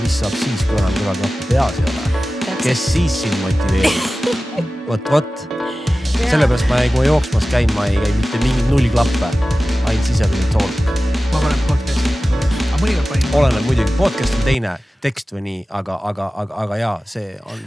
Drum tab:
RD |x---x-x-x-x-xx-x|x-x-x-x-x-x-xxx-|x---x-x-x---x-xx|----------------|
HH |--o-------------|----------------|--o-------o-----|----------------|
SD |---oo----oo--o--|-o--oo----o-oo--|---oo----o-oo-oo|----------------|
BD |o-----o-o-------|o--o--o--------o|o-----o-o-------|----------------|

RD |x---x-x-x-x-xx-x|x-x-x-x-x-x-xxx-|x---x-x-x-x-x-x-|x-x-x-x-x-x---x-|
HH |--o-------------|----------------|--o-------------|------------o---|
SD |---oo----oo--o--|-o--oo----o-oo--|---oo----oo-o---|-o--oo----o--oo-|
BD |o-----o-o-------|o--o--o--------o|o-----o-o------o|o--o--o---------|

RD |x---x-x-x-x-xx-x|x-x-x-x-x-x-xxx-|
HH |--o-------------|----------------|
SD |---oo----oo--o--|-o--oo----o-oo--|
BD |o-----o-o-------|o--o--o--------o|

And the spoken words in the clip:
mis saab siis, kui enam kõrvaklappe peas ei ole? kes siis sind motiveerib? vot, vot. Sellepärast ma, kui ma jooksmas käin, ma ei käi mitte mingi null klappe, ainult sisemine talk ma panen podcast'i ikka, kui ma jooksen, aga mõnikord panen ilma. oleneb muidugi, podcast on teine, tekst või nii, aga, aga, aga, aga jaa, see on,